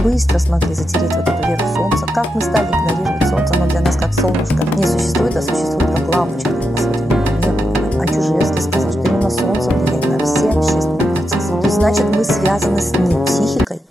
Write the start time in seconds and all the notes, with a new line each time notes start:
0.12 C#2, high conga, maracas
0.29 high bongo, high conga, low conga, high timbale, maracas
0.45 high bongo, high conga, maracas
0.61 F2, high bongo, low bongo, high conga, high timbale, low timbale, maracas
0.77 high bongo, high conga, maracas
0.93 G#3 B3 D#4 D#5, high bongo, high conga, high timbale, maracas
1.10 E5, high bongo, high conga, high timbale
1.26 F5, high bongo, high conga, maracas
1.42 A#1 G5, high conga, high timbale, maracas
1.58 G#3 D4 F#4 G#5, high bongo, high conga, high timbale, maracas
1.75 A#5, high bongo, high conga
1.91 D#2 C#6, high bongo, low bongo, high conga, high timbale, low timbale, maracas
2.08 A#5, high bongo, high conga, high timbale, maracas
2.24 G#5, high bongo, high conga, maracas
2.40 F#3 C#4 F4 C#5, high bongo, high conga, high timbale, maracas
2.56 F5, high bongo, high conga, high timbale, maracas
2.72 D#2 A#5, high conga, maracas
2.89 G#5, high bongo, high conga, low conga, high timbale, maracas
3.05 G5, high bongo, high conga, low conga
3.20 C#2 F#3 C#4 F4 F#5, high bongo, low bongo, high conga, high timbale, low timbale, maracas
3.37 D#5, high bongo, high conga, maracas
3.52 F3 B3 D#4, high bongo, high timbale, maracas
3.69 high bongo, high conga, high timbale, maracas
3.85 high bongo, high conga, maracas
4.01 G#1, high conga, high timbale, maracas
4.17 high bongo, high conga, high timbale, maracas
4.28 low bongo
4.34 high conga, high timbale
4.39 high bongo
4.50 D#2, low bongo, high conga, maracas
4.62 low bongo
4.66 high conga, low timbale, maracas
4.72 low bongo
4.82 A#2 F#3 A#3 C#4 F4, high bongo, high conga, high timbale, maracas
4.99 high conga, high timbale, maracas
5.15 B2 F#3 A#3 C#4 F4, high bongo, high conga, high timbale, maracas
5.31 D#2 C#3, high conga, maracas
5.47 D#3 F#3 A#3 C#4 F4, high bongo, high conga, high timbale, maracas
5.64 high conga, maracas
5.80 D#2 D#3 F#3 A#3 C#4 F4, high bongo, low bongo, high conga, high timbale, maracas
5.96 C#3, high conga, high timbale, maracas
6.12 C3 G3 C4 C#4 F4, high bongo, high conga, high timbale, maracas
6.23 A#2
6.29 high bongo, high conga, maracas
6.34 C3
6.44 A#2 G3 C4 C#4 F4, high bongo, high conga, high timbale, maracas
6.60 A#1, high conga, maracas
6.77 G3 C4 C#4 F4, high bongo, high conga, high timbale, maracas
6.94 high bongo, high conga, high timbale, maracas
7.10 G#1 G3 C4 C#4 F4, high bongo, low bongo, high conga, low timbale, maracas
7.26 high bongo, high conga, high timbale, maracas
7.42 G#2 G3 A#3 C4 D#4, high bongo, high conga, high timbale, maracas
7.58 high conga, high timbale, maracas
7.75 G3 A#3 C4 F4, high bongo, high conga, high timbale, maracas
7.91 D#2 C3, high conga, maracas
8.07 D#3 G3 A#3 C4 D#4, high bongo, high conga, high timbale, maracas
8.24 high conga, maracas
8.40 F2 G3 A#3 C4 D4, high bongo, low bongo, high conga, high timbale, maracas
8.56 D3, high conga, high timbale, maracas
8.72 C3 G3 G#3 C4 D#4, high bongo, high conga, high timbale, maracas
8.84 A#2
8.88 high bongo, high conga, maracas
8.95 C3
9.05 A#2 G3 G#3 C4 D#4, high bongo, high conga, high timbale, maracas
9.21 E2, high conga, maracas
9.38 F#3 G#3 B3 D4, high bongo, high conga, high timbale, maracas
9.53 E2 B2, high bongo, high conga, high timbale, maracas
9.69 D#2 F#3 G#3 B3 D4, high bongo, low bongo, high conga, maracas
9.86 C3, high bongo, high conga, high timbale, maracas
10.02 F3 G3 A#3 C4, high bongo, high conga, high timbale, maracas
10.19 D3, high conga, high timbale, maracas
10.35 F3 G3 A#3 C4, high bongo, high conga, high timbale, maracas
10.51 D#2 D#3, high conga, maracas
10.67 F3 G3 A#3 C4, high bongo, high conga, high timbale, maracas
10.84 high conga, maracas
10.99 F2 F3 G3 A#3 C4, high bongo, low bongo, high conga, high timbale, maracas
11.15 high conga, high timbale, maracas
11.31 D#3 G3 G#3 C4, high bongo, high conga, high timbale, maracas
11.48 F3, high bongo, high conga, maracas
11.64 D#3 G3 G#3 C4, high bongo, high conga, high timbale, maracas
11.80 E2, high conga, maracas
11.96 D3 F#3 G#3 C#4, high bongo, high conga, high timbale, maracas
12.13 D5, high bongo, high conga, high timbale, maracas
12.29 D#2 D3 F#3 G#3 C#4 E5, high bongo, low bongo, high conga, maracas
12.45 F#5, high bongo, high conga, high timbale, maracas
12.62 A#2 F3 F#3 A#3 C#4, high bongo, high conga, high timbale, maracas
12.78 high conga, high timbale, maracas
12.94 B2 F3 F#3 A#3 C#4, high bongo, high conga, high timbale, maracas
13.10 F#2 C#3, high conga, maracas
13.27 F3 F#3 A#3 C#4, high bongo, high conga, high timbale, maracas
13.43 high conga, maracas
13.59 D#2 F3 F#3 A#3 C#4, high bongo, low bongo, high conga, high timbale, maracas